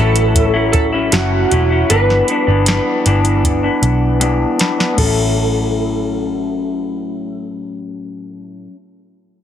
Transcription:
Already playing: picked electric bass A1, clean electric guitar A2 F#3, electric slide guitar A4
0.00 clean electric guitar C#4 E4
0.16 closed hi-hat
0.35 kick, closed hi-hat
0.54 clean electric guitar F#3 C#4 E4
0.73 electric slide guitar A4, kick, closed hi-hat
0.92 clean electric guitar F#3 C#4 E4
1.12 picked electric bass F#1, clean electric guitar A2 F#3 C#4 E4, electric slide guitar F#4, snare, closed hi-hat
1.50 picked electric bass E1, clean electric guitar A2 F#3 C#4 E4, closed hi-hat
1.70 clean electric guitar F#3 C#4 E4
1.90 picked electric bass G1, clean electric guitar G2 E3 B3 D4, electric slide guitar B4, closed hi-hat
2.10 snare
2.28 clean electric guitar G2 E3 B3 D4, closed hi-hat
2.47 picked electric bass G1, clean electric guitar E3 B3 D4
2.66 clean electric guitar G2 E3 B3 D4, snare, closed hi-hat
3.06 picked electric bass G1, clean electric guitar G2 E3 B3 D4, closed hi-hat
3.25 closed hi-hat
3.36 electric slide guitar A4
3.44 kick, closed hi-hat
3.63 clean electric guitar E3 B3 D4
3.82 picked electric bass B1, closed hi-hat
4.20 clean electric guitar G2 E3 B3 D4, closed hi-hat
4.58 clean electric guitar G2 E3 B3 D4, snare, closed hi-hat
4.78 clean electric guitar E3 B3 D4, snare
4.94 clean electric guitar A2
4.98 picked electric bass A1, electric slide guitar A4, kick, crash
5.03 clean electric guitar C#4 E4

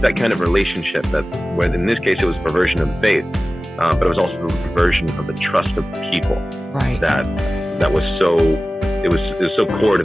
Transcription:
Already playing: grand piano C3 E3 G3, clean electric guitar C4 E4 G4
0.17 snare, closed hi-hat
0.32 snare
0.45 clean electric guitar F3 C4 F4 A4, kick, closed hi-hat, crash
0.75 clean electric guitar C4 F4 A4, closed hi-hat
1.04 clean electric guitar F3 C4 F4 A4, kick, snare, clap, closed hi-hat
1.32 grand piano F2 C3 A3 G4 E5, clean electric guitar C4 F4 A4, closed hi-hat
1.61 grand piano A4 F5, kick, closed hi-hat
1.91 snare, closed hi-hat
2.18 clean electric guitar F3 C4 F4 A4, grand piano C5 G5, kick, snare, clap, closed hi-hat
2.35 floor tom
2.47 clean electric guitar C4 F4 A4, closed hi-hat
2.64 floor tom
2.76 grand piano F2 C3 A3 A4 F5, clean electric guitar F3 C4 F4 A4, kick, closed hi-hat
3.04 clean electric guitar C4 F4 A4, closed hi-hat
3.33 clean electric guitar F3 C4 F4 A4, kick, snare, clap, closed hi-hat
3.62 clean electric guitar C4 F4 A4, closed hi-hat
3.91 grand piano F2 C3 A3 F4 D5, kick, closed hi-hat
4.19 grand piano E4 C5, snare, closed hi-hat
4.49 clean electric guitar F3 C4 F4 A4, kick, snare, clap, closed hi-hat
4.64 floor tom
4.77 clean electric guitar G3 B3 D4 G4, kick, closed hi-hat
4.93 floor tom
5.07 clean electric guitar G2 D3 G3 B3 D4 G4, grand piano G2 D3 B3, closed hi-hat
5.36 clean electric guitar G3 B3 D4 G4, closed hi-hat
5.65 clean electric guitar G3 B3 D4 G4, kick, snare, clap, closed hi-hat
5.93 clean electric guitar G3 B3 D4 G4, grand piano G4 E5, closed hi-hat
6.22 grand piano B4 F5, kick, closed hi-hat
6.52 snare, closed hi-hat
6.80 clean electric guitar G3 B3 D4 G4, kick, snare, clap, closed hi-hat
6.94 floor tom
7.08 grand piano G2 D3 B3 G4 E5, clean electric guitar G3 B3 D4 G4, closed hi-hat
7.24 floor tom
7.37 clean electric guitar G2 D3 G3 B3 D4 G4, grand piano G4 D5, kick, snare, crash
7.80 clean electric guitar G3 B3 D4 G4, grand piano G4 D5, kick, snare
7.95 clean electric guitar G3 B3 D4 G4, grand piano G4 D5, kick, snare
8.38 clean electric guitar G3 B3 D4 G4, grand piano G4 D5, kick, snare
8.81 clean electric guitar G3 B3 D4 G4, grand piano G4 D5, kick, snare
9.10 clean electric guitar G3 B3 D4, grand piano G4 D5, kick, snare, crash
9.14 clean electric guitar G4
9.69 grand piano C2 G2 G3 D4 E4 C5
9.82 grand piano G3 D4 E4 C5

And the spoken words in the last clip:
that kind of relationship that when in this case it was a perversion of the faith, uh, but it was also the perversion of the trust of the people right. that that was so it was it was so core to